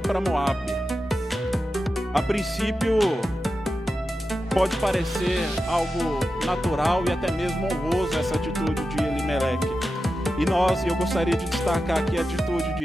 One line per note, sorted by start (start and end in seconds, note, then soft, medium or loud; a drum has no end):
0.00 0.46 B2 medium
0.00 0.90 D#3 medium
0.00 0.25 B3 medium
0.00 0.47 B4 medium
0.04 0.25 B1 loud
0.04 1.11 F#3 medium
0.04 0.23 G4 medium
0.04 kick medium
0.04 closed hi-hat medium
0.26 0.46 B1 loud
0.26 0.88 B3 medium
0.26 0.45 F#4 medium
0.26 kick medium
0.26 closed hi-hat medium
0.47 1.08 B1 loud
0.47 1.31 B2 loud
0.47 0.66 D#5 loud
0.47 kick loud
0.47 closed hi-hat medium
0.68 1.08 D#5 medium
0.68 closed hi-hat medium
0.89 1.95 B3 medium
0.89 closed hi-hat medium
1.11 1.34 B1 loud
1.11 1.30 A4 medium
1.11 2.17 B4 medium
1.11 kick medium
1.11 open hi-hat medium
1.32 2.17 B2 medium
1.32 1.45 B2 loud
1.32 1.72 B4 medium
1.32 snare loud
1.32 clap loud
1.32 closed hi-hat medium
1.43 1.53 B1 loud
1.53 1.85 B1 loud
1.53 2.17 D#3 medium
1.53 kick medium
1.53 closed hi-hat medium
1.74 2.17 F#3 medium
1.74 1.93 G4 medium
1.74 closed hi-hat medium
1.86 2.16 B1 loud
1.86 kick medium
1.96 2.17 B3 medium
1.96 2.15 F#4 medium
1.96 closed hi-hat medium
2.17 2.61 A1 loud
2.17 3.01 C3 loud
2.17 2.36 E5 loud
2.17 kick loud
2.17 closed hi-hat medium
2.38 2.79 E5 medium
2.38 closed hi-hat medium
2.59 2.80 C2 loud
2.59 3.65 A3 medium
2.59 closed hi-hat medium
2.81 3.02 A1 loud
2.81 3.88 C4 medium
2.81 3.00 A4 medium
2.81 kick medium
2.81 closed hi-hat medium
3.02 3.86 C3 loud
3.02 3.42 B4 medium
3.02 snare loud
3.02 clap loud
3.02 closed hi-hat medium
3.23 3.44 A1 loud
3.23 4.30 E3 medium
3.23 kick medium
3.23 closed hi-hat medium
3.45 3.65 A1 loud
3.45 4.51 G3 medium
3.45 3.64 A4 medium
3.45 kick medium
3.45 closed hi-hat medium
3.66 3.87 A1 loud
3.66 4.29 A3 medium
3.66 3.85 G4 medium
3.66 kick medium
3.66 closed hi-hat medium
3.87 4.49 A1 loud
3.87 4.71 C3 medium
3.87 4.06 E5 loud
3.87 kick loud
3.87 closed hi-hat medium
3.87 riser medium
4.09 4.49 E5 medium
4.09 closed hi-hat medium
4.20 closed hi-hat medium
4.30 5.35 A3 medium
4.30 closed hi-hat medium
4.51 4.92 A1 loud
4.51 5.58 C4 medium
4.51 4.70 A4 medium
4.51 kick medium
4.51 closed hi-hat medium
4.51 open hi-hat medium
4.58 closed hi-hat medium
4.65 closed hi-hat medium
4.73 5.58 C3 medium
4.73 5.13 B4 medium
4.73 snare loud
4.73 clap loud
4.73 closed hi-hat medium
4.80 closed hi-hat medium
4.87 closed hi-hat medium
4.93 5.25 A1 loud
4.93 5.58 E3 medium
4.93 kick medium
4.93 closed hi-hat medium
5.15 5.58 G3 medium
5.15 5.34 A4 medium
5.15 closed hi-hat medium
5.27 5.57 A1 loud
5.27 kick loud
5.36 5.58 A3 medium
5.36 5.55 G4 medium
5.36 open hi-hat medium
5.58 6.19 E1 loud
5.58 6.42 B2 medium
5.58 8.95 E3 medium
5.58 12.35 G3 medium
5.58 8.95 B3 medium
5.58 8.95 G4 medium
5.58 5.76 E5 loud
5.58 5.98 G5 loud
5.58 kick loud
5.58 closed hi-hat medium
5.58 crash loud
5.79 6.19 E5 medium
5.79 closed hi-hat medium
6.00 7.05 B3 medium
6.00 6.60 B5 medium
6.00 closed hi-hat medium
6.21 6.62 E1 loud
6.21 6.40 A4 medium
6.21 7.28 B4 medium
6.21 kick loud
6.21 closed hi-hat medium
6.43 7.27 B2 medium
6.43 6.83 B4 medium
6.43 snare loud
6.43 clap loud
6.43 closed hi-hat medium
6.64 6.85 E1 loud
6.64 7.71 E3 medium
6.64 6.84 A5 medium
6.64 kick medium
6.64 closed hi-hat medium
6.85 7.06 E1 loud
6.85 7.92 G3 medium
6.85 7.04 A4 medium
6.85 7.06 B5 medium
6.85 kick loud
6.85 closed hi-hat medium
7.06 7.27 E1 loud
7.06 7.69 B3 medium
7.06 7.25 G4 medium
7.06 7.27 A5 medium
7.06 kick medium
7.06 closed hi-hat medium
7.28 7.89 E1 loud
7.28 8.12 B2 medium
7.28 7.47 E5 loud
7.28 7.68 G5 loud
7.28 kick loud
7.28 closed hi-hat medium
7.49 7.89 E5 medium
7.49 closed hi-hat medium
7.70 8.76 B3 medium
7.70 8.11 B5 medium
7.70 closed hi-hat medium
7.92 8.15 E1 loud
7.92 8.11 A4 medium
7.92 8.98 B4 medium
7.92 kick medium
7.92 open hi-hat medium
8.13 8.26 E2 loud
8.13 8.98 B2 medium
8.13 8.53 B4 medium
8.13 8.53 A5 medium
8.13 snare loud
8.13 clap loud
8.13 closed hi-hat medium
8.24 8.34 E1 loud
8.34 8.66 E1 loud
8.34 8.98 E3 medium
8.34 kick medium
8.34 closed hi-hat medium
8.55 8.98 G3 medium
8.55 8.74 A4 medium
8.55 8.76 G5 medium
8.55 closed hi-hat medium
8.67 8.97 E1 loud
8.67 kick loud
8.77 8.98 B3 medium
8.77 8.96 G4 medium
8.77 8.97 A5 medium
8.77 closed hi-hat medium
8.98 9.42 C2 loud
8.98 9.82 C3 loud
8.98 12.35 E3 medium
8.98 12.35 C4 medium
8.98 12.35 G4 medium
8.98 9.17 E5 loud
8.98 9.38 G5 loud
8.98 kick loud
8.98 closed hi-hat medium
9.19 9.59 E5 medium
9.19 closed hi-hat medium
9.40 9.61 E2 loud
9.40 10.46 C4 medium
9.40 10.01 C6 loud
9.40 closed hi-hat medium
9.62 9.82 C2 loud
9.62 9.81 A4 medium
9.62 10.68 E5 medium
9.62 kick medium
9.62 closed hi-hat medium
9.83 10.67 C3 medium
9.83 10.23 B4 medium
9.83 snare loud
9.83 clap loud
9.83 closed hi-hat medium
10.04 10.25 C2 loud
10.04 11.11 E3 medium
10.04 10.25 B5 medium
10.04 kick medium
10.04 closed hi-hat medium
10.25 10.46 C2 loud
10.25 11.32 G3 medium
10.25 10.45 A4 medium
10.25 10.46 C6 medium
10.25 kick medium
10.25 closed hi-hat medium
10.47 10.68 C2 loud
10.47 11.10 C4 medium
10.47 10.66 G4 medium
10.47 10.67 B5 medium
10.47 kick medium
10.47 closed hi-hat medium
10.68 11.30 C2 loud
10.68 11.52 C3 loud
10.68 10.87 E5 loud
10.68 11.08 A5 loud
10.68 kick loud
10.68 closed hi-hat medium
10.90 11.30 E5 medium
10.90 closed hi-hat medium
11.01 closed hi-hat medium
11.11 12.16 C4 medium
11.11 12.07 G5 medium
11.11 closed hi-hat medium
11.32 11.73 C2 loud
11.32 11.51 A4 medium
11.32 12.39 E5 loud
11.32 kick medium
11.32 closed hi-hat medium
11.32 open hi-hat medium
11.39 closed hi-hat medium
11.46 closed hi-hat medium
11.53 12.39 C3 medium
11.53 11.93 B4 medium
11.53 snare loud
11.53 clap loud
11.53 closed hi-hat medium
11.61 closed hi-hat medium
11.68 closed hi-hat medium
11.74 12.06 C2 loud
11.74 12.39 E3 medium
11.74 kick medium
11.74 closed hi-hat medium
11.96 12.39 G3 medium
11.96 12.15 A4 medium
11.96 closed hi-hat medium
12.07 12.37 C2 loud
12.07 kick loud
12.17 12.39 C4 medium
12.17 12.36 G4 medium
12.17 open hi-hat medium
12.39 12.80 B1 loud
12.39 12.80 B2 medium
12.39 12.80 D#3 medium
12.39 12.80 F#3 medium
12.39 12.80 B3 medium
12.39 12.80 F#4 medium
12.39 12.58 D#5 loud
12.39 12.79 F#5 loud
12.39 kick loud
12.39 closed hi-hat medium
12.59 12.80 D#5 medium
12.59 closed hi-hat medium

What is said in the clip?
para Moabe. A princípio, pode parecer algo natural e até mesmo honroso essa atitude de Elimeleque. E nós, eu gostaria de destacar aqui a atitude de